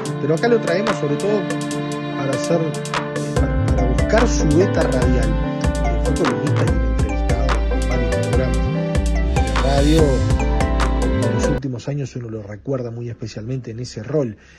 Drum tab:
CC |----------------|----------------|----------------|----------------|
HH |x--x--x----x--xx|x-x---xx--xx--o-|x--x--x----x--xx|x-x---xx--xx--x-|
CP |--------x-------|------------x---|--------x-------|------------x--x|
SD |------r-------r-|------r-------r-|------r-------r-|------r-------r-|
BD |----------------|----------------|o--o--o---------|o-----o---------|

CC |----------------|----------------|x---------------|
HH |x--x--x----x--xx|x-x---xx--xx--o-|x--x--x-x-x-x-x-|
CP |--------x-------|------------x---|--------x-------|
SD |------r-------r-|------r-------r-|------r-------r-|
BD |o--o--o---------|o-----o---o-----|o--o--o---------|